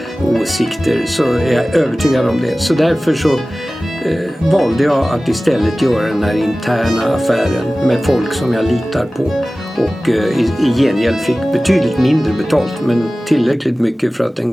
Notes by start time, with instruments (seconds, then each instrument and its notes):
0.04 duduk B3, twelve-string acoustic guitar D#4 F#4 B4, fiddle B4, bodhran
0.13 bodhran
0.17 twelve-string acoustic guitar A2 E3 G#3 C#4 E4, duduk C#4, fiddle C#5, bodhran
0.34 twelve-string acoustic guitar G#3 C#4 E4, duduk E4, fiddle E5, bodhran
0.47 twelve-string acoustic guitar E3 G#3 C#4 E4, duduk F#4, fiddle F#5, bodhran
0.65 twelve-string acoustic guitar G#3 C#4 E4, duduk E4, fiddle E5, bodhran
0.78 twelve-string acoustic guitar E3 G#3 B3 E4, duduk E4, fiddle E5, bodhran
0.94 twelve-string acoustic guitar G#3 B3 E4, bodhran
1.07 twelve-string acoustic guitar E3 G#3 B3 E4, bodhran
1.25 twelve-string acoustic guitar G#3 B3 E4, bodhran
1.32 bodhran
1.38 twelve-string acoustic guitar A2 E3 A3 C#4 E4, bodhran
1.55 twelve-string acoustic guitar A3 C#4 E4, bodhran
1.68 twelve-string acoustic guitar E3 A3 C#4 E4, bodhran
1.85 twelve-string acoustic guitar A3 C#4 E4, bodhran
1.98 twelve-string acoustic guitar G#3 B3 D#4 G#4, duduk D#4, fiddle D#5, bodhran
2.16 twelve-string acoustic guitar B3 D#4 G#4, fiddle C#5, bodhran
2.29 twelve-string acoustic guitar G#3 B3 D#4 G#4, duduk B3, fiddle B4, bodhran
2.42 twelve-string acoustic guitar G#4, fiddle B4 C#5
2.47 duduk B3, twelve-string acoustic guitar B3 D#4
2.53 bodhran
2.57 twelve-string acoustic guitar C#3 G#3 B3 E4 G#4, duduk B3 C#4, fiddle B4, bodhran
2.76 duduk F#3, twelve-string acoustic guitar B3 E4 G#4, fiddle F#4, bodhran
2.89 twelve-string acoustic guitar G#3 B3 E4 G#4, duduk G#3, fiddle G#4, bodhran
3.05 twelve-string acoustic guitar B3 E4 G#4, fiddle B4, bodhran
3.19 twelve-string acoustic guitar E3 G#3 B3 E4, duduk B3, fiddle B4, bodhran
3.36 duduk G#3, twelve-string acoustic guitar G#3 B3 E4, fiddle G#4, bodhran
3.49 twelve-string acoustic guitar E3 G#3 B3 E4, duduk B3, fiddle B4, bodhran
3.66 twelve-string acoustic guitar G#3 B3 E4, duduk D#4, fiddle D#5, bodhran
3.74 bodhran
3.79 twelve-string acoustic guitar E3 G#3 B3 E4, duduk E4, fiddle E5, bodhran
3.96 twelve-string acoustic guitar G#3 B3 E4, bodhran
4.09 twelve-string acoustic guitar E3 G#3 B3 E4, bodhran
4.26 twelve-string acoustic guitar G#3 B3 E4, bodhran
4.39 twelve-string acoustic guitar E3 G#3 B3 E4, duduk C#4, fiddle C#5, bodhran
4.57 twelve-string acoustic guitar G#3 B3 E4, fiddle B4, bodhran
4.70 twelve-string acoustic guitar E3 G#3 B3 E4, duduk F#3, fiddle F#4, bodhran
4.87 duduk G#3, twelve-string acoustic guitar G#3 B3 E4, fiddle G#4
5.01 twelve-string acoustic guitar E3 G#3 B3 E4, duduk F#3, fiddle F#4, bodhran
5.17 duduk E3, twelve-string acoustic guitar B3 E4, fiddle E4
5.21 twelve-string acoustic guitar G#3
5.30 twelve-string acoustic guitar E3 G#3 B3 E4, duduk F#3, fiddle F#4, bodhran
5.48 twelve-string acoustic guitar G#3 B3 E4, fiddle E4, bodhran
5.60 twelve-string acoustic guitar E3 G#3 B3 E4, duduk G#3, fiddle G#4, bodhran
5.79 duduk F#3, twelve-string acoustic guitar B3 E4, fiddle F#4, bodhran
5.83 twelve-string acoustic guitar G#3
5.92 duduk E3, twelve-string acoustic guitar E3 G#3 B3 E4, fiddle E4, bodhran
6.09 duduk G#3, twelve-string acoustic guitar G#3 B3 E4, fiddle G#4
6.22 twelve-string acoustic guitar E3 G#3 B3 E4, duduk B3, fiddle B4, bodhran
6.39 twelve-string acoustic guitar G#3 B3 E4, duduk A3, fiddle A4, bodhran
6.53 twelve-string acoustic guitar E3 G#3 B3 E4, duduk G#3, fiddle G#4, bodhran
6.69 twelve-string acoustic guitar G#3 B3 E4, bodhran
6.82 twelve-string acoustic guitar F#3 A3 C#4 G#4, duduk D#4, fiddle D#5, bodhran
6.99 twelve-string acoustic guitar A3 C#4 G#4, duduk C#4, fiddle C#5, bodhran
7.12 twelve-string acoustic guitar F#3 A3 C#4 G#4, duduk C#4, fiddle C#5, bodhran
7.29 twelve-string acoustic guitar A3 C#4 G#4, duduk E4, fiddle E5
7.43 twelve-string acoustic guitar F#3 A3 C#4 G#4, duduk D#4, fiddle D#5, bodhran
7.58 duduk C#4, twelve-string acoustic guitar G#4, fiddle D#5
7.62 twelve-string acoustic guitar A3 C#4, fiddle C#5, bodhran
7.73 twelve-string acoustic guitar F#3 A3 C#4 G#4, duduk C#4, fiddle C#5, bodhran
7.91 duduk A3, twelve-string acoustic guitar A3 C#4 G#4, fiddle A4, bodhran
8.04 twelve-string acoustic guitar F#3 A3 C#4 G#4, duduk G#3, fiddle G#4, bodhran
8.21 duduk G#3, twelve-string acoustic guitar A3 C#4 G#4, fiddle G#4, bodhran
8.29 bodhran
8.35 twelve-string acoustic guitar F#3 A3 C#4 G#4, duduk F#3, fiddle F#4, bodhran
8.51 duduk A3, twelve-string acoustic guitar A3 C#4 G#4, fiddle A4
8.65 twelve-string acoustic guitar F#3 A3 C#4 G#4, bodhran
8.82 twelve-string acoustic guitar A3 C#4 G#4, bodhran
8.95 twelve-string acoustic guitar F#3 A3 C#4 G#4, bodhran
9.12 twelve-string acoustic guitar A3 C#4 G#4, bodhran
9.25 twelve-string acoustic guitar E3 G#3 B3 E4, duduk C#4, fiddle C#5, bodhran
9.42 twelve-string acoustic guitar G#3 B3 E4, duduk B3, fiddle B4, bodhran
9.55 twelve-string acoustic guitar E3 G#3 B3 E4, duduk F#3, fiddle F#4, bodhran
9.73 duduk G#3, twelve-string acoustic guitar G#3 B3 E4, fiddle G#4
9.85 twelve-string acoustic guitar E3 G#3 B3 E4, duduk F#3, fiddle F#4, bodhran
10.03 duduk E3, twelve-string acoustic guitar G#3 B3 E4, fiddle E4, bodhran
10.15 twelve-string acoustic guitar E3 G#3 B3, duduk F#3, fiddle F#4, bodhran
10.19 twelve-string acoustic guitar E4
10.33 duduk E3, twelve-string acoustic guitar G#3 B3 E4, fiddle E4, bodhran
10.46 twelve-string acoustic guitar E3 G#3 B3 E4, duduk G#3, fiddle G#4, bodhran
10.63 twelve-string acoustic guitar G#3 B3 E4, fiddle B4, bodhran
10.76 twelve-string acoustic guitar E3 G#3 B3 E4, duduk D#4, fiddle D#5, bodhran
10.93 twelve-string acoustic guitar G#3 B3 E4, fiddle E5
11.06 twelve-string acoustic guitar E3 G#3 B3 E4, duduk E4, fiddle E5, bodhran
11.23 twelve-string acoustic guitar G#3 B3 E4, duduk B3, fiddle B4, bodhran
11.36 twelve-string acoustic guitar E3 G#3 B3 E4, duduk C#4, fiddle C#5, bodhran
11.53 twelve-string acoustic guitar G#3 B3 E4, bodhran
11.64 twelve-string acoustic guitar F#3 A3 C#4, duduk C#4 D#4, fiddle C#5 D#5, bodhran
11.68 twelve-string acoustic guitar G#4
11.82 twelve-string acoustic guitar A3 C#4 G#4, duduk B3, fiddle B4
11.95 twelve-string acoustic guitar F#3 A3 C#4 G#4, duduk F#3, fiddle F#4 G#4, bodhran
12.12 duduk G#3, twelve-string acoustic guitar A3 C#4 G#4, fiddle G#4
12.26 twelve-string acoustic guitar F#3 A3 C#4 G#4, duduk F#3, fiddle F#4, bodhran
12.44 duduk E3, twelve-string acoustic guitar A3 C#4 G#4, fiddle E4, bodhran
12.56 twelve-string acoustic guitar F#3 A3 C#4 G#4, duduk F#3, fiddle F#4, bodhran
12.74 duduk G#3, twelve-string acoustic guitar A3 C#4 G#4, fiddle G#4, bodhran
12.87 twelve-string acoustic guitar E3 G#3 B3 E4, duduk G#3, fiddle G#4
13.04 twelve-string acoustic guitar G#3 B3 E4
13.17 twelve-string acoustic guitar E3 G#3 B3 E4
13.35 twelve-string acoustic guitar G#3 B3 E4
13.47 twelve-string acoustic guitar E3 G#3 B3 E4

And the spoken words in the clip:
åsikter så är jag övertygad om det. Så därför så eh, valde jag att istället göra den här interna affären med folk som jag litar på och eh, i, i gengäld fick betydligt mindre betalt men tillräckligt mycket för att en